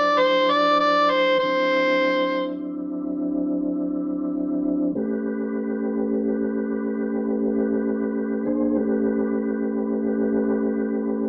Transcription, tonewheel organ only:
Already playing: F#3 D4 E4 C5
1.42 F#3 C4 D4 E4
4.95 A3 C#4 G4 B4
8.46 A#3 D4 G#4 C5
8.76 A3 C#4 G4 B4

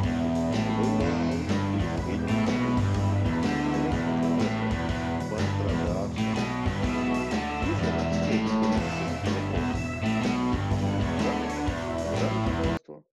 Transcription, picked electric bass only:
0.03 E1
0.50 A1
1.01 E1
1.32 E1
1.48 G1
1.80 E1
1.97 E1
2.28 A1
2.46 B1
2.77 G1
3.25 E1
3.44 D2
3.91 E1
4.39 A1
4.71 E1
4.89 E1
5.18 E1
5.38 G1
5.68 E1
5.86 E1
6.18 A1
6.34 B1
6.66 G1
6.83 B1
7.31 D2
7.61 G1
7.79 E1
8.27 A1
8.77 E1
9.06 E1
9.23 G1
9.56 E1
9.73 E1
10.03 A1
10.20 B1
10.52 G1
11.00 E1
11.18 D2
11.67 E1
12.13 A1
12.46 E1
12.64 E1

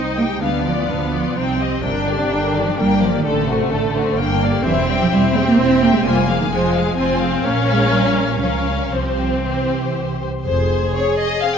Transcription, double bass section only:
Already playing: C2
0.41 D2
0.88 D2
1.35 C2
1.83 G1
2.31 G1
2.78 G1
3.25 A1
3.71 A1
4.18 G1
4.65 E1
5.12 E1
5.58 E1
6.04 F1
6.50 F1
6.97 F1
7.44 A#1
8.40 C#2
8.92 C2
10.46 F1

